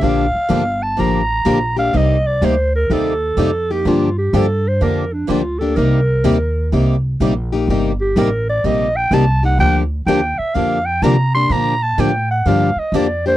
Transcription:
X:1
M:4/4
L:1/8
Q:"Swing" 1/4=125
K:Gm
V:1 name="Clarinet"
f3 a b3 f | e d c B A3 G | F G A c B D F A | B4 z4 |
z G B d e g a ^f | g z g =e f g b c' | b a g ^f =f e d c |]
V:2 name="Steel-string acoustic guitar"
[D,F,B,DG] z [D,F,B,DG] z [D,F,B,DG] z [D,F,B,DG] [B,DG] | [C,G,B,EG] z [C,G,B,EG] z [C,G,B,EG] z [C,G,B,EG] [B,EG] | [D,F,B,DG] z [D,F,B,DG] z [D,F,B,DG] z [D,F,B,DG] [B,DG] | [C,G,B,EG] z [C,G,B,EG] z [C,G,B,EG] z [C,G,B,EG] [B,EG] |
[C,G,B,EG] z [C,G,B,EG] z [C,G,B,EG] z [C,G,B,EG] [B,EG] | [D,F,B,DG] z [D,F,B,DG] z [D,F,B,DG] z [D,F,B,DG] [B,DG] | [D,F,B,DG] z [D,F,B,DG] z [D,F,B,DG] z [D,F,B,DG] [B,DG] |]
V:3 name="Steel-string acoustic guitar"
[D,F,B,DG] z [D,F,B,DG] z [D,F,B,DG] z [D,F,B,DG] z | [C,G,B,EG] z [C,G,B,EG] z [C,G,B,EG] z [C,G,B,EG] z | [D,F,B,DG] z [D,F,B,DG] z [D,F,B,DG] z [D,F,B,DG] z | [C,G,B,EG] z [C,G,B,EG] z [C,G,B,EG] z [C,G,B,EG] z |
[C,G,B,EG] z [C,G,B,EG] z [C,G,B,EG] z [C,G,B,EG] z | [D,F,B,DG] z [D,F,B,DG] z [D,F,B,DG] z [D,F,B,DG] z | [D,F,B,DG] z [D,F,B,DG] z [D,F,B,DG] z [D,F,B,DG] z |]
V:4 name="Upright bass" clef=bass
B,,, z G,,,2 A,,,2 B,,,2 | C,,2 D,,2 E,,2 F,,2 | G,,2 G,,2 F,,2 D,,2 | C,,2 E,,2 C,,2 B,,,2 |
G,,,2 A,,,2 B,,,2 C,,2 | D,,2 E,, z F,,2 C,2 | B,,2 A,,2 G,, z F,,2 |]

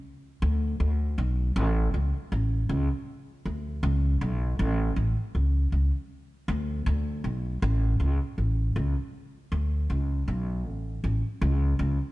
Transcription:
X:1
M:4/4
L:1/16
Q:1/4=79
K:Bm
V:1 name="Upright bass" clef=bass
z2 D,,2 D,,2 B,,,2 A,,,2 C,, z A,,,2 C,, z | z2 D,,2 C,,2 B,,,2 A,,,2 A,,, z C,,2 C,, z | z2 D,,2 D,,2 B,,,2 A,,,2 C,, z A,,,2 C,, z | z2 D,,2 C,,2 B,,,2 A,,,2 A,,, z C,,2 C,, z |]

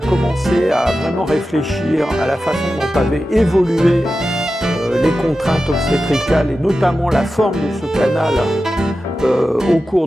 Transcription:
X:1
M:4/4
L:1/8
Q:"Swing" 1/4=144
K:Cmix
V:1 name="Fiddle"
B =B c d e z3 | z D G =B ^c G z2 | z A c e f e d c | =B c d e f d z2 |
z4 z A c B | A E z6 |]
V:2 name="Upright piano"
z4 z [G,B,CEG]2 [G,=B,DEG] | z6 [G,A,^CEG]2 | z3 [A,CDFA]3 z2 | z3 [G,=B,DFG] z4 |
z3 [G,B,CEG] z4 | z3 [G,B,CEG] z4 |]
V:3 name="Steel-string acoustic guitar"
[C,G,B,EG] z [C,G,B,EG] z [C,G,B,EG] z [C,G,B,EG] z | [E,=B,DG] z [E,B,DG] z [E,G,^CEA] z [E,G,CEA] z | [D,F,CDA] z [D,F,CDA] z [D,F,CDA] z [D,F,CDA] z | [D,F,=B,DG] z [D,F,B,DG] z [D,F,B,DG] z [D,F,B,DG] z |
[C,G,B,EG] z [C,G,B,EG] z [C,G,B,EG] z [C,G,B,EG] z | [C,G,B,EG] z [C,G,B,EG] z [C,G,B,EG] z [C,G,B,EG] z |]
V:4 name="Upright bass" clef=bass
C,,2 D,,2 E,,2 F,,2 | G,, z F,,2 E,,2 ^C,, z | D,, z C,, z B,,, z A,,,2 | G,,,2 F,,,2 A,,,2 =B,,,2 |
C,,2 D,,2 E,,2 A,,2 | G,,2 F,,2 E,,2 D,,2 |]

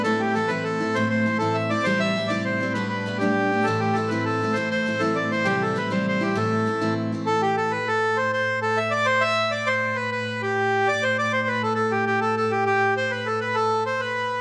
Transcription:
X:1
M:12/8
L:1/8
Q:3/8=133
K:Am
V:1 name="Accordion"
A G A B A2 c c2 A e d | c e2 d c2 B B2 G3 | A G A B A2 c c2 A d c | G A B c c G A4 z2 |
A G A B A2 c c2 A e d | c e2 d c2 B B2 G3 | d c d c B A A G G A A G | G2 c B A B A2 c B3 |]
V:2 name="Steel-string acoustic guitar"
[A,,E,A,CE]2 [E,A,CE] [A,,E,A,CE]2 [A,CE] [A,,E,A,CE]2 [E,A,CE] [A,,E,A,CE]2 [A,CE] | [C,E,G,CE]2 [E,G,CE] [C,E,G,CE]2 [G,CE] [G,A,B,D]2 [G,A,B,D] [G,A,B,D]2 [A,B,D] | [A,,E,A,CE]2 [E,A,CE] [A,,E,A,CE]2 [A,CE] [A,,E,A,CE]2 [E,A,CE] [A,,E,A,CE]2 [A,CE] | [C,E,G,CE]2 [E,G,CE] [C,E,G,CE]2 [G,CE] [A,,E,A,CE]2 [E,A,CE] [A,,E,A,CE]2 [A,CE] |
z12 | z12 | z12 | z12 |]
V:3 name="Cello" clef=bass
A,,12- | A,,12- | A,,12- | A,,12 |
A,,12- | A,,12- | A,,12- | A,,12 |]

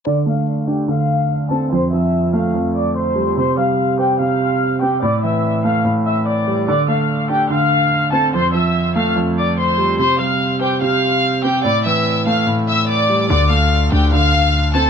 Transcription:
X:1
M:4/4
L:1/8
Q:1/4=145
K:Dm
V:1 name="Violin section"
[dd'] [ff']2 [Gg] [ff']3 [Aa] | [cc'] [ee']2 [ff'] z [dd'] [cc']2 | [cc'] [ff']2 [Gg] [ff']3 [Gg] | [dd'] [ee']2 [ff'] z [ee'] [dd']2 |
[dd'] [ff']2 [Gg] [ff']3 [Aa] | [cc'] [ee']2 [ff'] z [dd'] [cc']2 | [cc'] [ff']2 [Gg] [ff']3 [Gg] | [dd'] [ee']2 [ff'] z [ee'] [dd']2 |
[dd'] [ff']2 [Gg] [ff']3 [Aa] |]
V:2 name="Grand piano" clef=bass
D, A,2 D D,3 C | F,, F,2 A, F,,3 G, | C, G,2 c C,3 C | A,, E,2 A, A,,3 G, |
D, A,2 D D,3 C | F,, F,2 A, F,,3 G, | C, G,2 c C,3 C | A,, E,2 A, A,,3 G, |
D, A,2 D D,3 C |]
V:3 name="808-style bass" clef=bass
z8 | z8 | z8 | z8 |
z8 | z8 | z8 | z8 |
D,,3 D,,4- D,, |]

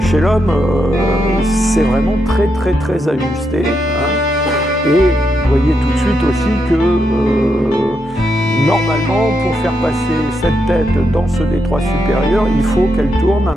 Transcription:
X:1
M:6/8
L:1/8
Q:3/8=44
K:C
V:1 name="Clean electric guitar"
F, C F A C A | D, C F A C A | C, C E A C A | A,, C E A2 A |
F, C F A C A |]
V:2 name="Cello"
A, z G, A,2 z | z C D4 | B,3 A,2 z | E2 C B,2 A,- |
A, z G, A,2 z |]
V:3 name="Upright bass" clef=bass
F,,,4- F,,, C,, | D,,4- D,, B,,, | C,,4- C,, G,,, | A,,,4- A,,, G,,, |
F,,,4- F,,, C,, |]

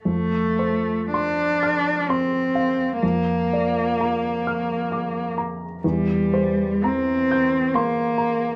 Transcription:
X:1
M:3/4
L:1/8
Q:1/4=64
K:F
V:1 name="Grand piano"
F,, c c' f' c' f | F,, d b f' d' b | E,, c b g' c' b |]
V:2 name="Cello"
A,2 D2 C2 | B,4- B, z | G,2 C2 B,2 |]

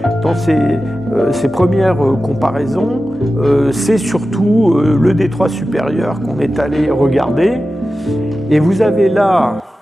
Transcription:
X:1
M:4/4
L:1/8
Q:1/4=75
K:Dm
V:1 name="Felt piano"
[Af]3 [Fd] [Fc]3 [DB] | [B,G]6 z2 | z [Ec] [Fd]2 [DA]2 [Ec]2 |]
V:2 name="Felt piano" clef=bass
(3A,,, F, A, (3C A, C (3A,,, F, A, (3C A, C | (3B,,, D, G, (3B, G, B, (3B,,, D, G, (3B, G, B, | (3D,, D, F, (3A, F, A, (3A,, D, F, (3A, F, A, |]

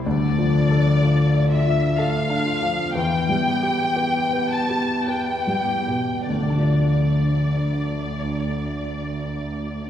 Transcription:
X:1
M:3/4
L:1/8
Q:1/4=55
K:Ddor
V:1 name="Violin section"
d3 e f2 | g3 a g2 | d6 |]
V:2 name="Harp"
D, D A F d F | E, B, G B, B G | [D,F,DAd]6 |]
V:3 name="Grand piano"
(3D,, F, A (3F d F (3A D F, | (3E,, G, G (3B, B G (3B, G, B,, | [D,,D,A,DFd]6 |]
V:4 name="Cello section" clef=bass
D,,6 | E,,6 | D,,6 |]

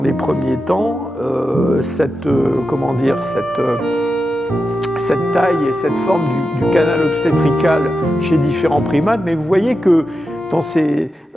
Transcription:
X:1
M:3/4
L:1/8
Q:1/4=81
K:Bb
V:1 name="Alto saxophone"
E2 D3 z | F2 d2 B2 | G4 F2 | B2 G2 F2 |
E z D2 F2 |]
V:2 name="Grand piano" clef=bass
F,,2 [B,D]2 [F,,F,A,C]2 | B,,,2 F,2 [B,D]2 | B,,,2 F,2 [A,E]2 | [B,,,F,B,D]2 [E,,E,B,E]2 [F,,F,A,C]2 |
B,,,2 F,2 B,2 |]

